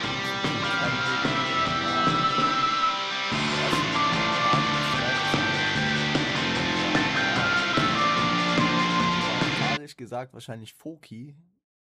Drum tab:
CC |----------------|----------------|x---------------|----------------|
HH |x-x-x-x-x-x-x-x-|x-x-x-x---------|--x-x-x-x-x-xxx-|x-xxx-xxxxx-xxx-|
SD |----o-------o---|----o--o--------|----o-------o---|----o-------o---|
BD |o---o---o---o---|o---o-----------|o---o---o---o---|o---o---o---o---|

CC |----------------|----------------|
HH |x-x-x-x-x-x-xxx-|x-xxx-xxxxx-xxx-|
SD |----o-------o---|----o-------o---|
BD |o---o---o---o---|o---o---o---o---|